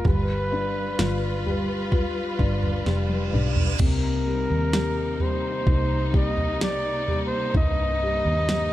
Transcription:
0.05 0.95 G1 loud
0.05 1.45 G3 medium
0.05 3.77 G3 medium
0.05 3.77 F4 medium
0.05 3.77 B4 medium
0.05 1.90 B4 medium
0.05 kick loud
0.05 floor tom loud
0.52 2.36 D4 soft
0.99 2.36 G1 loud
0.99 1.92 F4 soft
0.99 snare loud
1.46 2.84 G3 medium
1.46 floor tom medium
1.92 3.76 F4 soft
1.92 kick medium
1.92 floor tom medium
1.92 reverse cymbal medium
2.39 2.83 G1 medium
2.39 3.32 D4 medium
2.39 kick medium
2.63 floor tom medium
2.86 3.30 F1 medium
2.86 3.77 G3 medium
2.86 snare soft
3.10 high tom medium
3.33 3.77 B1 medium
3.33 3.79 D4 medium
3.33 mid tom medium
3.56 floor tom medium
3.79 4.46 C2 loud
3.79 8.72 C3 medium
3.79 7.51 C3 medium
3.79 8.72 A#3 medium
3.79 8.72 D#4 medium
3.79 5.24 A#4 medium
3.79 kick loud
3.79 floor tom loud
3.79 crash medium
4.26 5.19 G3 soft
4.50 5.64 D#2 medium
4.73 6.57 G4 medium
4.73 snare medium
5.20 6.13 G3 medium
5.20 6.15 C5 medium
5.20 floor tom medium
5.67 7.51 C2 loud
5.67 7.51 D#4 soft
5.67 kick medium
5.67 floor tom medium
6.14 7.07 G3 medium
6.14 6.59 D#5 medium
6.14 kick medium
6.37 floor tom medium
6.61 8.45 G4 medium
6.61 7.21 D5 loud
6.61 snare medium
7.08 8.01 G3 medium
7.08 floor tom medium
7.27 7.54 C5 loud
7.54 8.21 C2 loud
7.54 8.72 G2 medium
7.54 8.72 D#5 loud
7.54 kick loud
7.54 floor tom loud
8.03 8.72 G3 medium
8.25 8.72 D#2 medium
8.49 8.72 G4 medium
8.49 snare loud

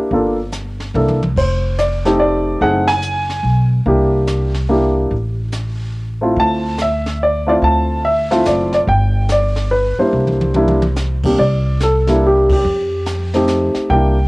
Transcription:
0.00 0.11 A#3 medium
0.00 0.11 D4 medium
0.00 0.12 E4 medium
0.00 0.12 G4 medium
0.11 0.90 G1 medium
0.11 0.36 A#3 medium
0.11 0.36 D4 soft
0.11 0.36 F4 soft
0.11 0.37 A4 medium
0.11 brush sweep soft
0.11 kick soft
0.52 snare medium
0.52 hi-hat pedal medium
0.80 snare soft
0.94 1.33 C2 medium
0.94 1.19 A#3 soft
0.94 1.19 D4 soft
0.94 1.19 E4 soft
0.94 1.19 A4 medium
0.94 mid tom soft
1.08 mid tom soft
1.23 mid tom medium
1.36 2.57 F1 medium
1.36 1.80 C5 medium
1.36 brush sweep soft
1.36 kick medium
1.36 crash medium
1.78 2.18 D5 medium
1.78 snare medium
1.78 hi-hat pedal medium
2.05 2.59 A3 medium
2.05 2.59 C4 medium
2.05 2.59 D#4 medium
2.05 2.59 G4 medium
2.05 snare soft
2.20 2.63 D5 medium
2.61 3.41 F#1 medium
2.61 2.85 A3 medium
2.61 2.86 C4 medium
2.61 2.86 D#4 medium
2.61 2.86 G#4 medium
2.61 2.87 F#5 medium
2.61 brush sweep soft
2.61 kick soft
2.87 3.67 G#5 loud
2.87 snare medium
2.87 ride medium
3.02 hi-hat pedal medium
3.30 snare soft
3.43 3.83 B1 medium
3.86 5.07 C2 medium
3.86 4.49 A#3 medium
3.86 4.50 D4 medium
3.86 4.50 E4 medium
3.86 4.50 G4 medium
3.86 brush sweep soft
3.86 kick soft
4.27 snare medium
4.27 hi-hat pedal soft
4.54 snare soft
4.69 5.11 A#3 medium
4.69 5.11 D4 soft
4.69 5.12 E4 medium
4.69 5.12 G4 medium
5.11 6.32 A1 medium
5.11 brush sweep soft
5.11 kick soft
5.52 snare medium
5.52 hi-hat pedal soft
6.21 6.75 A3 medium
6.21 6.75 C4 soft
6.21 6.76 E4 medium
6.21 6.76 F4 medium
6.36 7.58 D2 medium
6.36 6.77 A5 loud
6.36 brush sweep soft
6.36 kick soft
6.78 7.19 E5 medium
6.78 snare medium
6.78 hi-hat pedal soft
7.06 snare soft
7.23 7.48 D5 medium
7.47 8.01 A3 medium
7.47 8.01 C4 medium
7.47 8.01 E4 medium
7.47 8.01 F4 medium
7.47 7.54 D5 medium
7.62 8.42 D2 medium
7.62 8.02 A5 medium
7.62 brush sweep soft
7.62 kick soft
8.05 8.47 E5 medium
8.31 8.85 A3 medium
8.31 8.85 C4 medium
8.31 8.85 E4 medium
8.31 8.85 F4 medium
8.31 snare soft
8.45 8.85 F#1 medium
8.45 8.73 D5 medium
8.45 snare medium
8.45 hi-hat pedal soft
8.73 8.79 D5 medium
8.73 snare soft
8.87 9.94 G1 medium
8.87 9.31 G5 medium
8.87 brush sweep soft
8.87 kick soft
9.29 9.70 D5 medium
9.29 snare medium
9.29 hi-hat pedal medium
9.56 snare soft
9.71 9.96 B4 medium
9.98 10.52 G3 medium
9.98 10.53 A#3 soft
9.98 10.53 D4 soft
9.98 10.53 E4 medium
9.98 11.20 C5 medium
9.98 muted upright bass stroke soft
10.13 11.35 C2 medium
10.27 mid tom soft
10.41 mid tom medium
10.54 10.80 G3 medium
10.54 10.80 A#3 medium
10.54 10.80 D4 medium
10.54 10.80 E4 medium
10.54 mid tom medium
10.68 mid tom medium
10.82 mid tom medium
10.96 snare medium
10.96 hi-hat pedal soft
11.23 11.37 C3 soft
11.23 11.38 G3 soft
11.23 11.38 A#3 soft
11.23 11.38 D4 soft
11.23 11.38 G4 medium
11.23 kick medium
11.23 crash medium
11.38 12.60 C2 medium
11.38 11.78 D5 medium
11.38 brush sweep soft
11.38 kick soft
11.80 12.25 A4 medium
11.80 snare medium
11.80 hi-hat pedal medium
12.07 12.61 G3 medium
12.07 12.62 A#3 soft
12.07 12.62 D4 medium
12.07 12.62 E4 medium
12.07 snare soft
12.27 12.50 G4 medium
12.49 13.31 G4 medium
12.49 kick medium
12.49 ride medium
12.64 13.71 F2 medium
12.64 brush sweep soft
13.06 snare medium
13.06 hi-hat pedal medium
13.34 13.87 A3 medium
13.34 13.87 C4 medium
13.34 13.88 D#4 medium
13.34 13.88 G4 medium
13.34 snare soft
13.47 snare medium
13.47 hi-hat pedal soft
13.74 muted upright bass stroke soft
13.74 snare soft
13.90 14.27 C2 medium
13.90 14.15 A#3 medium
13.90 14.15 D4 soft
13.90 14.15 E4 soft
13.90 14.15 G4 medium
13.90 14.27 G5 medium
13.90 brush sweep soft
13.90 kick soft

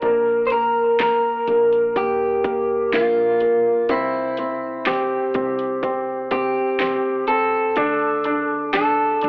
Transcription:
0.00 1.44 A#1 medium
0.00 0.50 A#3 medium
0.00 0.41 A#4 loud
0.00 kick loud
0.00 closed hi-hat medium
0.47 0.52 C5 medium
0.47 closed hi-hat medium
0.51 0.98 A#3 soft
0.51 0.97 A#4 medium
0.99 1.46 A#3 soft
0.99 1.97 A#4 medium
0.99 snare loud
0.99 closed hi-hat medium
1.47 2.89 A#1 medium
1.47 1.95 A#3 soft
1.47 closed hi-hat medium
1.73 closed hi-hat soft
1.96 2.43 A#3 soft
1.96 2.96 G4 medium
1.96 kick medium
1.96 closed hi-hat medium
2.44 2.92 A#3 medium
2.44 kick medium
2.44 closed hi-hat medium
2.92 3.86 A#1 medium
2.92 3.40 A#3 medium
2.92 3.86 F4 medium
2.92 snare medium
2.92 closed hi-hat medium
3.40 3.88 A#3 soft
3.40 closed hi-hat soft
3.89 5.31 C2 medium
3.89 4.37 C4 medium
3.89 4.90 E4 medium
3.89 kick medium
3.89 closed hi-hat medium
4.37 4.85 C4 soft
4.37 closed hi-hat medium
4.86 5.34 C4 soft
4.86 6.28 G4 medium
4.86 snare loud
4.86 closed hi-hat medium
5.34 7.25 C2 medium
5.34 5.82 C4 medium
5.34 kick medium
5.34 closed hi-hat medium
5.59 closed hi-hat soft
5.83 6.30 C4 medium
5.83 kick medium
5.83 closed hi-hat medium
6.31 6.79 C4 medium
6.31 7.27 G4 medium
6.31 kick medium
6.31 closed hi-hat medium
6.79 7.27 C4 medium
6.79 snare medium
6.79 closed hi-hat medium
7.27 7.76 C4 soft
7.27 8.69 A4 loud
7.27 closed hi-hat medium
7.76 9.18 D2 medium
7.76 8.24 D4 medium
7.76 kick medium
7.76 closed hi-hat medium
8.24 8.72 D4 medium
8.24 closed hi-hat medium
8.73 9.21 D4 soft
8.73 9.28 A4 medium
8.73 snare loud
8.73 closed hi-hat medium
9.22 9.28 D2 loud
9.22 9.28 D4 soft
9.22 closed hi-hat medium

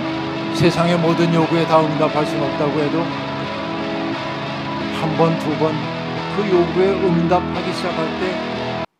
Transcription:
0.00 1.39 C#3 loud
0.00 0.69 E3 loud
0.00 0.37 G#3 medium
0.00 0.36 C#4 loud
0.00 0.35 E4 loud
0.35 0.69 G#3 medium
0.35 0.71 C#4 medium
0.35 0.71 E4 medium
0.69 1.40 E3 medium
0.69 1.06 G#3 medium
0.69 1.06 C#4 medium
0.69 1.04 E4 medium
1.04 1.40 G#3 medium
1.04 1.40 C#4 medium
1.04 1.42 E4 medium
1.40 2.08 C#3 medium
1.40 2.07 E3 medium
1.40 1.75 G#3 medium
1.40 1.73 C#4 medium
1.40 1.73 E4 loud
1.73 2.08 G#3 medium
1.73 2.08 C#4 medium
1.73 2.10 E4 medium
2.07 2.76 E3 medium
2.07 2.44 G#3 medium
2.07 2.41 C#4 medium
2.07 2.41 E4 medium
2.41 2.76 G#3 medium
2.41 2.77 C#4 medium
2.41 2.78 E4 medium
2.76 3.44 C#3 medium
2.76 3.41 E3 loud
2.76 3.11 G#3 loud
2.76 3.10 C#4 loud
2.76 3.08 E4 medium
3.09 3.42 G#3 medium
3.09 3.43 C#4 medium
3.09 3.44 E4 medium
3.43 4.11 E3 medium
3.43 3.80 G#3 medium
3.43 3.79 C#4 medium
3.43 3.77 E4 medium
3.78 4.12 G#3 medium
3.78 4.13 C#4 medium
3.78 4.13 E4 medium
4.11 4.80 C#3 medium
4.11 4.79 E3 loud
4.11 4.47 G#3 loud
4.11 4.46 C#4 loud
4.11 4.44 E4 loud
4.45 4.79 G#3 medium
4.45 4.81 C#4 medium
4.45 4.81 E4 medium
4.80 5.47 E3 medium
4.80 5.16 G#3 medium
4.80 5.14 C#4 medium
4.80 5.13 E4 medium
5.15 5.48 G#3 medium
5.15 5.47 C#4 medium
5.15 5.47 E4 medium
5.48 8.21 E2 loud
5.48 6.17 B2 loud
5.48 5.84 E3 loud
5.48 5.84 G#3 loud
5.48 5.83 B3 loud
5.48 5.82 E4 loud
5.82 6.16 E3 medium
5.82 6.17 G#3 medium
5.82 6.17 B3 medium
5.82 6.19 E4 medium
6.16 6.53 E3 medium
6.16 6.52 G#3 medium
6.16 6.52 B3 medium
6.16 6.50 E4 medium
6.51 7.53 E3 medium
6.51 7.55 G#3 medium
6.51 7.55 B3 medium
6.51 7.57 E4 medium
7.54 7.90 E3 medium
7.54 7.89 G#3 medium
7.54 7.89 B3 medium
7.54 7.87 E4 loud
7.87 8.22 E3 medium
7.87 8.23 G#3 medium
7.87 8.23 B3 medium
7.87 8.24 E4 medium
8.21 8.85 E2 loud
8.21 8.85 B2 medium
8.21 8.57 E3 medium
8.21 8.56 G#3 loud
8.21 8.55 B3 loud
8.21 8.53 E4 loud
8.54 8.85 E3 medium
8.54 8.85 G#3 medium
8.54 8.85 B3 medium
8.54 8.85 E4 medium

